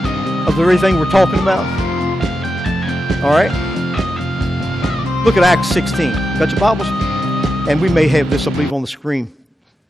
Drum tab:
HH |x-x-x-x-x-x-x-x-|x-x-x-x-x-x-x-x-|x-x-x-x-x-x-x-x-|x-x-x-x-x-x-x-x-|
SD |----o--o----o---|----o--o----o---|----o-------o---|----o-------o---|
BD |o---o---o---o---|o---o---o---o---|o---o---o---o---|o---o---o---o---|

HH |x-x-x-x-x-x-x-x-|
SD |----o--o----o---|
BD |o---o---o---o---|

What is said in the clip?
of the very thing we're talking about? All right? Look at Acts 16. Got your Bibles? And we may have this, I believe, on the screen.